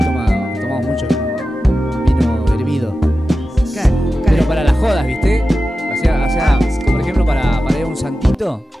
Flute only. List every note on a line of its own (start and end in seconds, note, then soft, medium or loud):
0.00 0.28 G5 loud
0.28 0.58 F5 medium
0.57 0.83 D#5 medium
0.84 1.41 D#5 medium
1.39 1.69 C5 medium
1.67 2.76 A#4 medium
4.43 4.99 D#5 medium
4.97 5.51 F5 medium
5.52 6.07 F5 loud
6.06 6.63 G5 loud
6.62 7.16 F5 medium
7.17 7.95 F5 medium